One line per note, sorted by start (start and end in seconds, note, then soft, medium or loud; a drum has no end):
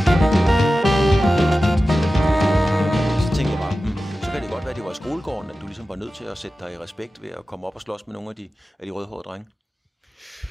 0.06 0.19 F2 loud
0.06 0.23 D#3 loud
0.06 0.24 D#3 medium
0.06 0.14 F3 medium
0.06 0.24 A#3 medium
0.06 0.24 C4 medium
0.06 0.13 F4 loud
0.06 0.24 G4 medium
0.06 kick loud
0.06 snare soft
0.06 ride bell medium
0.06 shekere medium
0.19 0.44 D#3 medium
0.19 0.45 D#4 medium
0.19 kick medium
0.19 high conga medium
0.32 0.56 F2 loud
0.32 0.49 D#3 medium
0.32 0.50 A#3 medium
0.32 0.50 C4 medium
0.32 0.50 G4 medium
0.32 snare medium
0.32 ride bell medium
0.32 high conga loud
0.32 shekere soft
0.45 0.82 A#3 medium
0.45 0.82 A#3 loud
0.45 0.83 A#4 loud
0.45 kick medium
0.45 snare soft
0.45 ride bell medium
0.59 0.75 D3 medium
0.59 ride bell medium
0.59 shekere medium
0.83 1.08 C2 medium
0.83 0.94 D#3 medium
0.83 1.02 D#3 medium
0.83 1.21 G3 medium
0.83 1.23 G3 medium
0.83 1.02 A#3 medium
0.83 1.02 C4 medium
0.83 1.25 G4 loud
0.83 open hi-hat medium
0.83 high conga medium
0.83 low conga medium
0.83 shekere soft
0.87 1.02 G4 medium
0.99 1.15 D3 medium
1.11 1.27 D#3 medium
1.11 1.28 A#3 medium
1.11 1.27 C4 medium
1.11 1.28 G4 medium
1.11 kick medium
1.11 ride bell medium
1.11 shekere medium
1.22 1.49 F3 medium
1.22 1.46 F3 medium
1.22 1.50 F4 loud
1.22 high conga loud
1.26 1.36 F2 medium
1.36 2.04 D#2 loud
1.36 1.53 D#3 medium
1.36 1.54 A#3 medium
1.36 1.54 C4 medium
1.36 1.54 G4 medium
1.36 snare medium
1.36 ride bell medium
1.36 low conga medium
1.36 shekere soft
1.47 1.53 F3 medium
1.47 1.56 F3 medium
1.51 1.57 F4 medium
1.51 ride bell medium
1.61 1.73 F3 medium
1.61 1.75 F3 medium
1.61 1.74 F4 loud
1.61 ride bell medium
1.61 high conga medium
1.61 shekere loud
1.77 kick medium
1.86 3.92 D#3 medium
1.86 3.93 D#3 medium
1.86 2.05 D#3 medium
1.86 1.97 F3 medium
1.86 2.05 A#3 medium
1.86 2.06 C4 medium
1.86 3.93 D#4 loud
1.86 2.05 G4 medium
1.86 high conga medium
1.86 low conga medium
1.86 shekere soft
1.90 snare soft
1.90 open hi-hat medium
2.02 2.14 F2 medium
2.02 2.18 D#3 medium
2.02 ride bell medium
2.14 2.27 D#2 loud
2.14 2.31 F3 medium
2.14 2.31 A3 medium
2.14 2.31 D4 medium
2.14 2.31 G4 medium
2.14 kick loud
2.14 ride bell medium
2.14 shekere medium
2.29 kick medium
2.40 2.86 G2 medium
2.40 2.57 F3 medium
2.40 2.57 A3 medium
2.40 2.57 D4 medium
2.40 2.57 G4 medium
2.40 snare medium
2.40 ride bell medium
2.40 high conga loud
2.40 shekere soft
2.55 kick medium
2.55 snare soft
2.55 ride bell medium
2.67 ride bell soft
2.67 shekere medium
2.80 2.97 D3 medium
2.80 high conga medium
2.92 3.27 A#1 loud
2.92 3.09 F3 medium
2.92 3.09 A3 medium
2.92 3.09 D4 medium
2.92 3.10 G4 medium
2.92 open hi-hat medium
2.92 high conga medium
2.92 low conga medium
2.92 shekere soft
3.08 snare soft
3.18 3.28 F3 medium
3.18 kick medium
3.18 ride bell medium
3.18 shekere medium
3.32 3.65 D2 medium
3.32 3.49 D3 medium
3.32 kick medium
3.32 snare soft
3.32 high conga loud
3.44 3.58 F3 medium
3.44 3.57 A3 medium
3.44 3.56 D4 medium
3.44 3.56 G4 medium
3.44 snare medium
3.44 ride bell medium
3.44 shekere soft
3.57 3.73 A3 soft
3.57 3.73 D4 soft
3.57 3.73 G4 medium
3.57 muted clean electric guitar stroke medium
3.57 snare soft
3.70 4.16 G2 loud
3.70 3.87 F3 medium
3.70 ride bell medium
3.70 high conga medium
3.70 shekere loud
3.84 kick medium
3.84 snare soft
3.96 4.13 D#3 medium
3.96 4.13 F3 medium
3.96 4.13 A3 medium
3.96 4.13 D4 medium
3.96 4.13 G4 medium
3.96 open hi-hat medium
3.96 low conga medium
3.96 shekere soft
4.11 snare soft
4.11 ride bell soft
4.22 4.35 F2 loud
4.22 4.38 D#3 loud
4.22 4.39 D#3 medium
4.22 4.42 F3 loud
4.22 4.37 F3 loud
4.22 4.39 A#3 medium
4.22 4.39 C4 medium
4.22 4.43 F4 loud
4.22 4.39 G4 medium
4.22 kick loud
4.22 ride bell medium
4.22 low conga medium
4.22 shekere medium
4.36 4.64 D#3 loud
4.36 4.68 D#3 medium
4.36 kick medium
4.36 high conga medium
4.41 4.67 D#4 loud
4.48 4.72 F2 medium
4.48 4.65 D#3 medium
4.48 4.65 A#3 medium
4.48 4.66 C4 medium
4.48 4.66 G4 medium
4.48 snare medium
4.48 ride bell medium
4.48 high conga loud
4.48 shekere soft
4.62 4.80 D4 medium
4.62 kick medium
4.62 snare soft
4.62 ride bell medium
4.66 4.79 D3 medium
4.66 4.77 D3 medium
4.74 4.91 D3 medium
4.74 4.90 D#3 medium
4.74 4.89 D#4 loud
4.74 ride bell soft
4.74 shekere medium
4.80 4.91 D#3 medium
4.88 4.95 D3 medium
4.88 4.95 D4 medium
4.88 high conga medium
4.93 4.97 D3 medium
5.00 5.24 C2 loud
5.00 5.09 D#3 medium
5.00 5.18 D#3 medium
5.00 5.18 A#3 medium
5.00 5.14 C4 medium
5.00 5.19 C4 medium
5.00 5.18 G4 medium
5.00 open hi-hat medium
5.00 high conga medium
5.00 low conga medium
5.00 shekere soft
5.05 5.16 C3 medium
5.15 5.31 D3 medium
5.28 5.78 D#3 medium
5.28 5.77 D#4 loud
5.28 kick medium
5.28 ride bell medium
5.28 shekere medium
5.32 5.79 D#3 medium
5.40 5.52 F2 medium
5.40 high conga loud
5.53 6.22 D#2 loud
5.53 5.67 D#3 medium
5.53 5.69 D#3 medium
5.53 5.67 A#3 medium
5.53 5.67 C4 medium
5.53 5.67 G4 medium
5.53 snare medium
5.53 ride bell medium
5.53 low conga medium
5.53 shekere soft
5.68 5.83 A#3 soft
5.68 5.83 C4 soft
5.68 5.83 G4 medium
5.68 snare soft
5.68 ride bell medium
5.79 ride bell medium
5.79 high conga medium
5.79 shekere loud
5.93 kick medium
6.05 7.84 D3 loud
6.05 7.85 D3 loud
6.05 6.22 D#3 medium
6.05 6.14 F3 medium
6.05 6.23 A#3 medium
6.05 6.23 C4 medium
6.05 7.85 D4 loud
6.05 6.23 G4 medium
6.05 open hi-hat medium
6.05 low conga medium
6.05 shekere soft
6.19 6.30 A#1 medium
6.19 6.35 D#3 medium
6.19 ride bell medium
6.31 6.43 D#2 loud
6.31 6.48 F3 medium
6.31 6.48 A3 medium
6.31 6.48 D4 medium
6.31 6.48 G4 medium
6.31 kick loud
6.31 ride bell medium
6.31 low conga medium
6.31 shekere medium
6.45 kick medium
6.58 7.03 G2 medium
6.58 6.74 F3 medium
6.58 6.75 A3 medium
6.58 6.75 D4 medium
6.58 6.75 G4 medium
6.58 snare medium
6.58 ride bell medium
6.58 high conga loud
6.58 shekere soft
6.71 kick medium
6.71 ride bell medium
6.84 ride bell medium
6.84 shekere medium
6.99 7.14 D3 medium
6.99 high conga medium
7.10 7.44 A#1 loud
7.10 7.26 A3 medium
7.10 7.26 D4 medium
7.10 7.27 G4 medium
7.10 muted clean electric guitar stroke medium
7.10 open hi-hat medium
7.10 high conga medium
7.10 low conga medium
7.10 shekere soft
7.36 7.45 F3 medium
7.36 kick medium
7.36 snare soft
7.36 ride bell medium
7.36 shekere medium
7.50 7.83 D2 medium
7.50 7.66 D3 medium
7.50 kick medium
7.50 snare soft
7.50 high conga loud
7.62 7.76 F3 medium
7.62 7.77 A3 medium
7.62 7.77 D4 medium
7.62 7.75 G4 medium
7.62 snare medium
7.62 ride bell medium
7.62 low conga medium
7.62 shekere soft
7.76 7.84 D3 medium
7.76 7.92 A3 soft
7.76 7.92 D4 medium
7.76 7.91 G4 soft
7.88 8.33 G2 loud
7.88 8.04 F3 medium
7.88 ride bell medium
7.88 high conga medium
7.88 shekere medium
8.02 kick medium
8.02 snare soft
8.13 8.30 D#3 medium
8.13 8.30 F3 medium
8.13 8.30 A3 medium
8.13 8.30 D4 medium
8.13 8.30 G4 medium
8.13 open hi-hat medium
8.13 high conga medium
8.13 low conga medium
8.13 shekere soft
8.28 ride bell soft